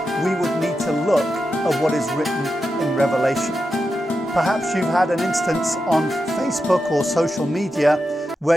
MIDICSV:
0, 0, Header, 1, 5, 480
1, 0, Start_track
1, 0, Key_signature, -1, "minor"
1, 0, Tempo, 365186
1, 83, Time_signature, 3, 2, 24, 8
1, 10965, End_track
2, 0, Start_track
2, 0, Title_t, "Recorder"
2, 0, Program_c, 0, 74
2, 83, Note_on_c, 0, 79, 106
2, 332, Note_on_c, 0, 77, 95
2, 352, Note_off_c, 0, 79, 0
2, 562, Note_off_c, 0, 77, 0
2, 569, Note_on_c, 0, 76, 97
2, 792, Note_off_c, 0, 76, 0
2, 806, Note_on_c, 0, 74, 84
2, 1030, Note_off_c, 0, 74, 0
2, 1045, Note_on_c, 0, 77, 100
2, 1494, Note_off_c, 0, 77, 0
2, 1528, Note_on_c, 0, 76, 99
2, 1768, Note_on_c, 0, 77, 94
2, 1788, Note_off_c, 0, 76, 0
2, 2006, Note_on_c, 0, 79, 102
2, 2026, Note_off_c, 0, 77, 0
2, 2238, Note_off_c, 0, 79, 0
2, 2246, Note_on_c, 0, 77, 91
2, 2502, Note_on_c, 0, 76, 89
2, 2522, Note_off_c, 0, 77, 0
2, 2718, Note_off_c, 0, 76, 0
2, 2725, Note_on_c, 0, 77, 97
2, 2804, Note_off_c, 0, 77, 0
2, 2959, Note_on_c, 0, 79, 104
2, 3190, Note_off_c, 0, 79, 0
2, 3212, Note_on_c, 0, 77, 85
2, 3437, Note_off_c, 0, 77, 0
2, 3442, Note_on_c, 0, 76, 87
2, 3495, Note_on_c, 0, 77, 74
2, 3515, Note_off_c, 0, 76, 0
2, 3569, Note_on_c, 0, 76, 86
2, 3589, Note_off_c, 0, 77, 0
2, 3669, Note_off_c, 0, 76, 0
2, 3677, Note_on_c, 0, 74, 82
2, 3918, Note_on_c, 0, 77, 94
2, 3938, Note_off_c, 0, 74, 0
2, 4408, Note_off_c, 0, 77, 0
2, 4414, Note_on_c, 0, 76, 95
2, 4639, Note_off_c, 0, 76, 0
2, 4647, Note_on_c, 0, 77, 88
2, 4872, Note_off_c, 0, 77, 0
2, 4880, Note_on_c, 0, 79, 93
2, 5111, Note_off_c, 0, 79, 0
2, 5137, Note_on_c, 0, 77, 82
2, 5366, Note_on_c, 0, 76, 86
2, 5386, Note_off_c, 0, 77, 0
2, 5600, Note_off_c, 0, 76, 0
2, 5608, Note_on_c, 0, 77, 89
2, 5847, Note_on_c, 0, 79, 100
2, 5867, Note_off_c, 0, 77, 0
2, 6085, Note_on_c, 0, 77, 87
2, 6105, Note_off_c, 0, 79, 0
2, 6328, Note_on_c, 0, 76, 89
2, 6348, Note_off_c, 0, 77, 0
2, 6572, Note_off_c, 0, 76, 0
2, 6809, Note_on_c, 0, 77, 93
2, 7284, Note_on_c, 0, 76, 92
2, 7303, Note_off_c, 0, 77, 0
2, 7529, Note_on_c, 0, 77, 89
2, 7548, Note_off_c, 0, 76, 0
2, 7766, Note_off_c, 0, 77, 0
2, 7773, Note_on_c, 0, 79, 92
2, 7996, Note_off_c, 0, 79, 0
2, 8016, Note_on_c, 0, 77, 81
2, 8237, Note_off_c, 0, 77, 0
2, 8245, Note_on_c, 0, 76, 91
2, 8604, Note_on_c, 0, 74, 68
2, 8624, Note_off_c, 0, 76, 0
2, 8720, Note_off_c, 0, 74, 0
2, 8728, Note_on_c, 0, 74, 78
2, 9633, Note_off_c, 0, 74, 0
2, 10188, Note_on_c, 0, 74, 82
2, 10843, Note_off_c, 0, 74, 0
2, 10894, Note_on_c, 0, 76, 73
2, 10965, Note_off_c, 0, 76, 0
2, 10965, End_track
3, 0, Start_track
3, 0, Title_t, "Hammered dulcimer"
3, 0, Program_c, 1, 15
3, 0, Note_on_c, 1, 62, 66
3, 0, Note_on_c, 1, 65, 81
3, 78, Note_on_c, 1, 67, 85
3, 307, Note_off_c, 1, 65, 0
3, 313, Note_on_c, 1, 65, 80
3, 561, Note_on_c, 1, 64, 80
3, 640, Note_off_c, 1, 65, 0
3, 806, Note_off_c, 1, 62, 0
3, 811, Note_on_c, 1, 62, 71
3, 1051, Note_on_c, 1, 65, 79
3, 1130, Note_off_c, 1, 64, 0
3, 1280, Note_off_c, 1, 65, 0
3, 1285, Note_on_c, 1, 65, 84
3, 1526, Note_on_c, 1, 64, 76
3, 1605, Note_off_c, 1, 65, 0
3, 1773, Note_on_c, 1, 65, 85
3, 1852, Note_off_c, 1, 64, 0
3, 2016, Note_off_c, 1, 67, 0
3, 2021, Note_on_c, 1, 67, 81
3, 2256, Note_off_c, 1, 65, 0
3, 2261, Note_on_c, 1, 65, 77
3, 2488, Note_on_c, 1, 64, 75
3, 2567, Note_off_c, 1, 65, 0
3, 2730, Note_on_c, 1, 65, 80
3, 2809, Note_off_c, 1, 64, 0
3, 2963, Note_off_c, 1, 67, 0
3, 2969, Note_on_c, 1, 67, 84
3, 3208, Note_off_c, 1, 65, 0
3, 3213, Note_on_c, 1, 65, 82
3, 3450, Note_on_c, 1, 64, 69
3, 3529, Note_off_c, 1, 65, 0
3, 3588, Note_off_c, 1, 64, 0
3, 3593, Note_on_c, 1, 64, 72
3, 3692, Note_off_c, 1, 62, 0
3, 3697, Note_on_c, 1, 62, 64
3, 3933, Note_on_c, 1, 65, 77
3, 4012, Note_off_c, 1, 64, 0
3, 4174, Note_off_c, 1, 65, 0
3, 4179, Note_on_c, 1, 65, 76
3, 4411, Note_on_c, 1, 64, 73
3, 4490, Note_off_c, 1, 65, 0
3, 4660, Note_on_c, 1, 65, 78
3, 4739, Note_off_c, 1, 64, 0
3, 4898, Note_off_c, 1, 67, 0
3, 4904, Note_on_c, 1, 67, 83
3, 5137, Note_off_c, 1, 65, 0
3, 5142, Note_on_c, 1, 65, 69
3, 5379, Note_on_c, 1, 64, 71
3, 5458, Note_off_c, 1, 65, 0
3, 5617, Note_on_c, 1, 65, 78
3, 5696, Note_off_c, 1, 64, 0
3, 5847, Note_off_c, 1, 67, 0
3, 5852, Note_on_c, 1, 67, 79
3, 6327, Note_on_c, 1, 64, 69
3, 6406, Note_off_c, 1, 65, 0
3, 6813, Note_on_c, 1, 65, 75
3, 6892, Note_off_c, 1, 64, 0
3, 7051, Note_off_c, 1, 65, 0
3, 7056, Note_on_c, 1, 65, 76
3, 7280, Note_on_c, 1, 64, 73
3, 7359, Note_off_c, 1, 65, 0
3, 7536, Note_on_c, 1, 65, 75
3, 7615, Note_off_c, 1, 64, 0
3, 7767, Note_off_c, 1, 67, 0
3, 7773, Note_on_c, 1, 67, 78
3, 8251, Note_on_c, 1, 64, 71
3, 8330, Note_off_c, 1, 65, 0
3, 8599, Note_off_c, 1, 62, 0
3, 8604, Note_on_c, 1, 62, 66
3, 8721, Note_off_c, 1, 62, 0
3, 8726, Note_on_c, 1, 62, 62
3, 10152, Note_off_c, 1, 62, 0
3, 10157, Note_on_c, 1, 62, 66
3, 10633, Note_off_c, 1, 62, 0
3, 10638, Note_on_c, 1, 62, 65
3, 10875, Note_off_c, 1, 64, 0
3, 10880, Note_on_c, 1, 64, 65
3, 10965, Note_off_c, 1, 62, 0
3, 10965, Note_off_c, 1, 64, 0
3, 10965, Note_off_c, 1, 67, 0
3, 10965, End_track
4, 0, Start_track
4, 0, Title_t, "Hurdy-gurdy"
4, 0, Program_c, 2, 110
4, 0, Note_on_c, 2, 50, 64
4, 4412, Note_off_c, 2, 50, 0
4, 4412, Note_on_c, 2, 50, 67
4, 10168, Note_off_c, 2, 50, 0
4, 10168, Note_on_c, 2, 50, 62
4, 10965, Note_off_c, 2, 50, 0
4, 10965, End_track
5, 0, Start_track
5, 0, Title_t, "Riq"
5, 93, Note_on_c, 9, 54, 62
5, 224, Note_off_c, 9, 54, 0
5, 572, Note_on_c, 9, 54, 66
5, 704, Note_off_c, 9, 54, 0
5, 1050, Note_on_c, 9, 54, 66
5, 1181, Note_off_c, 9, 54, 0
5, 1285, Note_on_c, 9, 54, 21
5, 1417, Note_off_c, 9, 54, 0
5, 1531, Note_on_c, 9, 54, 66
5, 1662, Note_off_c, 9, 54, 0
5, 2010, Note_on_c, 9, 54, 71
5, 2142, Note_off_c, 9, 54, 0
5, 2483, Note_on_c, 9, 54, 65
5, 2615, Note_off_c, 9, 54, 0
5, 2728, Note_on_c, 9, 54, 19
5, 2859, Note_off_c, 9, 54, 0
5, 2971, Note_on_c, 9, 54, 62
5, 3103, Note_off_c, 9, 54, 0
5, 3458, Note_on_c, 9, 54, 62
5, 3589, Note_off_c, 9, 54, 0
5, 3938, Note_on_c, 9, 54, 67
5, 4070, Note_off_c, 9, 54, 0
5, 4421, Note_on_c, 9, 54, 62
5, 4552, Note_off_c, 9, 54, 0
5, 4905, Note_on_c, 9, 54, 69
5, 5037, Note_off_c, 9, 54, 0
5, 5387, Note_on_c, 9, 54, 67
5, 5519, Note_off_c, 9, 54, 0
5, 5626, Note_on_c, 9, 54, 22
5, 5757, Note_off_c, 9, 54, 0
5, 5862, Note_on_c, 9, 54, 75
5, 5993, Note_off_c, 9, 54, 0
5, 6338, Note_on_c, 9, 54, 75
5, 6469, Note_off_c, 9, 54, 0
5, 6812, Note_on_c, 9, 54, 69
5, 6944, Note_off_c, 9, 54, 0
5, 7054, Note_on_c, 9, 54, 21
5, 7186, Note_off_c, 9, 54, 0
5, 7292, Note_on_c, 9, 54, 65
5, 7423, Note_off_c, 9, 54, 0
5, 7776, Note_on_c, 9, 54, 68
5, 7907, Note_off_c, 9, 54, 0
5, 8251, Note_on_c, 9, 54, 65
5, 8383, Note_off_c, 9, 54, 0
5, 8731, Note_on_c, 9, 54, 61
5, 8862, Note_off_c, 9, 54, 0
5, 8973, Note_on_c, 9, 54, 19
5, 9104, Note_off_c, 9, 54, 0
5, 9205, Note_on_c, 9, 54, 65
5, 9336, Note_off_c, 9, 54, 0
5, 9691, Note_on_c, 9, 54, 61
5, 9822, Note_off_c, 9, 54, 0
5, 9932, Note_on_c, 9, 54, 21
5, 10064, Note_off_c, 9, 54, 0
5, 10965, End_track
0, 0, End_of_file